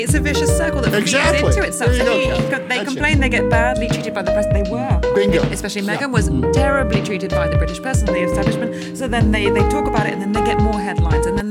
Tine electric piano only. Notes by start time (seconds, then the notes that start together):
Already playing: G4
0.07 F3 D4
0.13 D#4 G4
3.09 G#3 B3
3.15 D#4 B4
6.13 F3 D4
6.20 D#4 G4
8.05 F3 D4 D#4
8.10 G4
9.16 G#3 B3
9.22 D#4 A#4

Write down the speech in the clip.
It's a vicious circle that Exactly. feeds into itself. So go, he- he they That's complain it. they get badly treated by the press. They were. I Bingo. think, especially Yeah. Meghan was terribly treated by the British press and the establishment. So then they, they talk about it and then they get more headlines and then